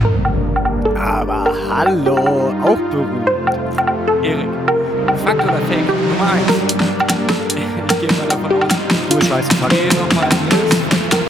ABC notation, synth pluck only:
X:1
M:4/4
L:1/8
Q:"Swing 16ths" 1/4=149
K:Gm
V:1 name="Synth pluck"
B4 A3 B- | B2 G3 F3 | c4 A3 B- | B2 A3 G3 |
B4 A3 B- | B2 G3 F3 | c4 A3 B |]